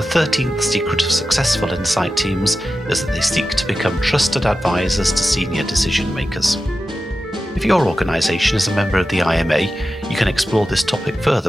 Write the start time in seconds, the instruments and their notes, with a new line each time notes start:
Already playing: upright bass E2
0.00 clarinet C5, accordion C5
0.19 upright piano A3 C4 E4, clarinet A4
0.32 accordion A4, clarinet A4
0.42 upright bass A1, accordion G#4, clarinet G#4
0.64 upright piano A3 C4 D4
0.86 upright bass E2, accordion A4
1.08 upright piano A3 C4 D4, clarinet B4
1.21 clarinet B4 C5
1.26 accordion B4, clarinet B4
1.32 upright bass A1, accordion C5, clarinet C5
1.42 accordion D5, clarinet D5
1.53 upright piano A3 C4 E4, clarinet C5
1.76 upright bass E2, accordion B4, clarinet B4
1.89 clarinet A4
1.93 accordion A4
1.97 upright piano A3 C4 E4, accordion G#4, clarinet G#4
2.19 upright bass A1, clarinet A4, accordion A4
2.31 clarinet G#4
2.41 upright piano A3 C4 E4, clarinet A4
2.64 upright bass B1, clarinet B4, accordion B4
2.86 upright piano A3 C4 E4, clarinet C5
2.97 clarinet C5, accordion C5
3.08 upright bass E1, clarinet D5, accordion D5, kick
3.19 clarinet E5
3.29 upright piano G#3 B3 E4, clarinet D5, accordion D5, snare
3.53 upright bass B1, accordion C5, clarinet C5, kick
3.64 clarinet B4
3.75 upright piano G#3 B3 E4, clarinet A4, accordion A4, snare
3.87 snare
3.97 upright bass E1, clarinet B4, accordion B4, kick
4.09 clarinet G#4 A4, accordion A4
4.15 clarinet A4
4.20 upright piano G#3 B3 D4, clarinet B4, accordion B4, snare
4.42 upright bass B1, clarinet C5, accordion C5, kick
4.64 upright piano G#3 B3 E4, clarinet G#4, snare
4.76 clarinet C5, accordion C5, snare
4.87 upright bass E1, clarinet B4, accordion B4, kick
4.98 clarinet A4, accordion A4, snare
5.08 upright piano G#3 B3 D4, snare
5.31 upright bass B1, clarinet G#4, accordion G#4, kick
5.53 upright piano G#3 B3 E4, clarinet F4, accordion F4, snare
5.64 snare
5.76 upright bass E1, clarinet E4, accordion E4, kick
5.88 snare
5.98 upright piano G#3 B3 E4, snare
6.10 snare
6.21 upright bass B1, kick
6.43 upright piano G#3 B3 D4, snare
6.55 snare
6.66 upright bass A1, clarinet F4, kick
6.79 clarinet G4
6.88 upright piano A3 C#4 E4, clarinet A#4, snare
7.11 upright bass E2, kick
7.24 clarinet A4
7.33 upright piano A3 C#4 G4, snare
7.37 clarinet G4
7.47 clarinet F4
7.55 upright bass A1, clarinet G4, kick
7.67 snare
7.77 upright piano A3 C#4 G4, snare
8.00 upright bass A1, kick
8.22 upright piano A3 C#4 G4, snare
8.45 upright bass G1, clarinet A4, kick
8.58 clarinet A#4
8.67 upright piano A#3 D4 G4, clarinet D5, snare
8.89 upright bass D2, clarinet A#4, kick, snare
9.02 clarinet A4
9.12 upright piano A#3 D4 G4, clarinet G4, snare
9.35 upright bass G1, clarinet A#4, kick
9.47 snare
9.58 upright piano A#3 D4 G4, snare
9.80 upright bass D2, kick
10.02 upright piano A#3 D4 G4, snare
10.14 snare
10.25 upright bass A1, clarinet F4, kick
10.36 clarinet G4, snare
10.47 upright piano A3 C#4 E4, clarinet A#4, snare
10.69 upright bass E2, kick
10.83 clarinet A4
10.92 upright piano A3 C#4 G4, clarinet A#4, snare
11.06 clarinet A4
11.14 upright bass A1, clarinet C#5, kick